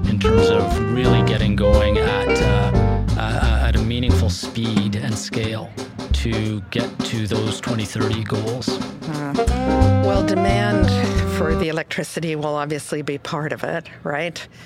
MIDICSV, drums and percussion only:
0, 0, Header, 1, 2, 480
1, 0, Start_track
1, 0, Tempo, 336889
1, 43, Time_signature, 4, 2, 24, 8
1, 16573, End_track
2, 0, Start_track
2, 0, Title_t, "Drums"
2, 45, Note_on_c, 9, 36, 19
2, 48, Note_on_c, 9, 25, 41
2, 48, Note_on_c, 9, 38, 41
2, 188, Note_off_c, 9, 36, 0
2, 191, Note_off_c, 9, 38, 0
2, 352, Note_on_c, 9, 36, 53
2, 495, Note_off_c, 9, 36, 0
2, 528, Note_on_c, 9, 36, 23
2, 529, Note_on_c, 9, 44, 52
2, 531, Note_on_c, 9, 38, 60
2, 670, Note_off_c, 9, 36, 0
2, 672, Note_off_c, 9, 44, 0
2, 673, Note_off_c, 9, 38, 0
2, 827, Note_on_c, 9, 38, 38
2, 970, Note_off_c, 9, 38, 0
2, 1001, Note_off_c, 9, 25, 0
2, 1001, Note_on_c, 9, 25, 42
2, 1001, Note_on_c, 9, 38, 40
2, 1008, Note_on_c, 9, 36, 23
2, 1143, Note_off_c, 9, 38, 0
2, 1151, Note_off_c, 9, 36, 0
2, 1478, Note_on_c, 9, 44, 48
2, 1479, Note_on_c, 9, 38, 60
2, 1489, Note_on_c, 9, 36, 22
2, 1620, Note_off_c, 9, 44, 0
2, 1621, Note_off_c, 9, 38, 0
2, 1632, Note_off_c, 9, 36, 0
2, 1791, Note_on_c, 9, 38, 46
2, 1934, Note_off_c, 9, 38, 0
2, 1973, Note_off_c, 9, 25, 0
2, 1973, Note_on_c, 9, 25, 42
2, 1973, Note_on_c, 9, 38, 43
2, 1975, Note_on_c, 9, 36, 21
2, 2115, Note_off_c, 9, 38, 0
2, 2117, Note_off_c, 9, 36, 0
2, 2456, Note_on_c, 9, 36, 20
2, 2459, Note_on_c, 9, 44, 66
2, 2460, Note_on_c, 9, 38, 60
2, 2599, Note_off_c, 9, 36, 0
2, 2601, Note_off_c, 9, 44, 0
2, 2603, Note_off_c, 9, 38, 0
2, 2759, Note_on_c, 9, 36, 50
2, 2902, Note_off_c, 9, 36, 0
2, 2938, Note_off_c, 9, 25, 0
2, 2938, Note_on_c, 9, 25, 41
2, 2938, Note_on_c, 9, 38, 43
2, 2939, Note_on_c, 9, 36, 24
2, 3080, Note_off_c, 9, 38, 0
2, 3081, Note_off_c, 9, 36, 0
2, 3417, Note_on_c, 9, 44, 57
2, 3418, Note_on_c, 9, 38, 57
2, 3420, Note_on_c, 9, 36, 20
2, 3559, Note_off_c, 9, 44, 0
2, 3560, Note_off_c, 9, 38, 0
2, 3563, Note_off_c, 9, 36, 0
2, 3727, Note_on_c, 9, 38, 39
2, 3870, Note_off_c, 9, 38, 0
2, 3904, Note_off_c, 9, 25, 0
2, 3904, Note_on_c, 9, 25, 42
2, 3904, Note_on_c, 9, 36, 21
2, 3904, Note_on_c, 9, 38, 43
2, 4046, Note_off_c, 9, 36, 0
2, 4046, Note_off_c, 9, 38, 0
2, 4385, Note_on_c, 9, 36, 19
2, 4387, Note_on_c, 9, 44, 54
2, 4388, Note_on_c, 9, 38, 61
2, 4527, Note_off_c, 9, 36, 0
2, 4529, Note_off_c, 9, 44, 0
2, 4530, Note_off_c, 9, 38, 0
2, 4690, Note_on_c, 9, 38, 37
2, 4833, Note_off_c, 9, 38, 0
2, 4867, Note_on_c, 9, 36, 21
2, 4873, Note_off_c, 9, 25, 0
2, 4873, Note_on_c, 9, 25, 48
2, 4873, Note_on_c, 9, 38, 43
2, 5010, Note_off_c, 9, 36, 0
2, 5015, Note_off_c, 9, 38, 0
2, 5346, Note_on_c, 9, 36, 20
2, 5348, Note_on_c, 9, 44, 58
2, 5350, Note_on_c, 9, 38, 61
2, 5488, Note_off_c, 9, 36, 0
2, 5491, Note_off_c, 9, 44, 0
2, 5492, Note_off_c, 9, 38, 0
2, 5830, Note_on_c, 9, 38, 94
2, 5972, Note_off_c, 9, 38, 0
2, 6205, Note_off_c, 9, 25, 0
2, 6308, Note_on_c, 9, 44, 54
2, 6310, Note_on_c, 9, 38, 42
2, 6451, Note_off_c, 9, 44, 0
2, 6452, Note_off_c, 9, 38, 0
2, 6606, Note_on_c, 9, 38, 51
2, 6748, Note_off_c, 9, 38, 0
2, 6787, Note_on_c, 9, 48, 96
2, 6930, Note_off_c, 9, 48, 0
2, 7272, Note_on_c, 9, 44, 54
2, 7273, Note_on_c, 9, 38, 49
2, 7414, Note_off_c, 9, 44, 0
2, 7416, Note_off_c, 9, 38, 0
2, 7576, Note_on_c, 9, 38, 47
2, 7718, Note_off_c, 9, 38, 0
2, 7739, Note_on_c, 9, 43, 90
2, 7882, Note_off_c, 9, 43, 0
2, 8222, Note_on_c, 9, 44, 57
2, 8223, Note_on_c, 9, 38, 54
2, 8364, Note_off_c, 9, 44, 0
2, 8366, Note_off_c, 9, 38, 0
2, 8526, Note_on_c, 9, 38, 54
2, 8669, Note_off_c, 9, 38, 0
2, 8705, Note_on_c, 9, 36, 73
2, 8847, Note_off_c, 9, 36, 0
2, 9004, Note_on_c, 9, 38, 93
2, 9146, Note_off_c, 9, 38, 0
2, 9183, Note_on_c, 9, 44, 55
2, 9325, Note_off_c, 9, 44, 0
2, 9666, Note_on_c, 9, 38, 99
2, 9808, Note_off_c, 9, 38, 0
2, 9966, Note_on_c, 9, 38, 102
2, 10108, Note_off_c, 9, 38, 0
2, 10156, Note_on_c, 9, 44, 61
2, 10157, Note_on_c, 9, 38, 38
2, 10298, Note_off_c, 9, 44, 0
2, 10299, Note_off_c, 9, 38, 0
2, 10449, Note_on_c, 9, 38, 91
2, 10591, Note_off_c, 9, 38, 0
2, 10627, Note_on_c, 9, 38, 93
2, 10769, Note_off_c, 9, 38, 0
2, 10921, Note_on_c, 9, 38, 96
2, 11064, Note_off_c, 9, 38, 0
2, 11104, Note_on_c, 9, 44, 59
2, 11105, Note_on_c, 9, 38, 44
2, 11246, Note_off_c, 9, 44, 0
2, 11248, Note_off_c, 9, 38, 0
2, 11398, Note_on_c, 9, 38, 98
2, 11540, Note_off_c, 9, 38, 0
2, 11574, Note_on_c, 9, 43, 92
2, 11717, Note_off_c, 9, 43, 0
2, 11876, Note_on_c, 9, 38, 96
2, 12019, Note_off_c, 9, 38, 0
2, 12057, Note_on_c, 9, 44, 60
2, 12058, Note_on_c, 9, 38, 57
2, 12199, Note_off_c, 9, 44, 0
2, 12201, Note_off_c, 9, 38, 0
2, 12361, Note_on_c, 9, 38, 95
2, 12504, Note_off_c, 9, 38, 0
2, 12536, Note_on_c, 9, 38, 89
2, 12678, Note_off_c, 9, 38, 0
2, 12843, Note_on_c, 9, 38, 41
2, 12986, Note_off_c, 9, 38, 0
2, 13010, Note_on_c, 9, 44, 56
2, 13011, Note_on_c, 9, 38, 52
2, 13152, Note_off_c, 9, 44, 0
2, 13153, Note_off_c, 9, 38, 0
2, 13311, Note_on_c, 9, 38, 98
2, 13454, Note_off_c, 9, 38, 0
2, 13494, Note_on_c, 9, 25, 40
2, 13494, Note_on_c, 9, 36, 64
2, 13494, Note_on_c, 9, 38, 39
2, 13494, Note_on_c, 9, 49, 68
2, 13636, Note_off_c, 9, 36, 0
2, 13636, Note_off_c, 9, 38, 0
2, 13636, Note_off_c, 9, 49, 0
2, 13801, Note_on_c, 9, 38, 35
2, 13944, Note_off_c, 9, 38, 0
2, 13972, Note_on_c, 9, 36, 23
2, 13972, Note_on_c, 9, 44, 58
2, 13973, Note_on_c, 9, 38, 59
2, 14115, Note_off_c, 9, 36, 0
2, 14115, Note_off_c, 9, 44, 0
2, 14116, Note_off_c, 9, 38, 0
2, 14277, Note_on_c, 9, 38, 35
2, 14419, Note_off_c, 9, 38, 0
2, 14455, Note_on_c, 9, 36, 17
2, 14460, Note_off_c, 9, 25, 0
2, 14460, Note_on_c, 9, 25, 47
2, 14460, Note_on_c, 9, 38, 37
2, 14597, Note_off_c, 9, 36, 0
2, 14603, Note_off_c, 9, 38, 0
2, 14932, Note_on_c, 9, 36, 20
2, 14935, Note_on_c, 9, 44, 47
2, 14936, Note_on_c, 9, 38, 56
2, 15074, Note_off_c, 9, 36, 0
2, 15077, Note_off_c, 9, 44, 0
2, 15079, Note_off_c, 9, 38, 0
2, 15240, Note_on_c, 9, 38, 37
2, 15383, Note_off_c, 9, 38, 0
2, 15410, Note_on_c, 9, 36, 23
2, 15416, Note_off_c, 9, 25, 0
2, 15416, Note_on_c, 9, 25, 41
2, 15416, Note_on_c, 9, 38, 41
2, 15552, Note_off_c, 9, 36, 0
2, 15558, Note_off_c, 9, 38, 0
2, 15715, Note_on_c, 9, 51, 65
2, 15716, Note_on_c, 9, 38, 77
2, 15857, Note_off_c, 9, 51, 0
2, 15859, Note_off_c, 9, 38, 0
2, 15891, Note_on_c, 9, 44, 60
2, 16033, Note_off_c, 9, 44, 0
2, 16373, Note_on_c, 9, 36, 24
2, 16379, Note_off_c, 9, 25, 0
2, 16379, Note_on_c, 9, 25, 40
2, 16379, Note_on_c, 9, 38, 39
2, 16516, Note_off_c, 9, 36, 0
2, 16521, Note_off_c, 9, 38, 0
2, 16573, Note_off_c, 9, 25, 0
2, 16573, End_track
0, 0, End_of_file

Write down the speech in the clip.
in terms of really getting going at, uh, uh, at a meaningful speed and scale to get to those 2030 goals. Mm-hmm. Well, demand for the electricity will obviously be part of it, right?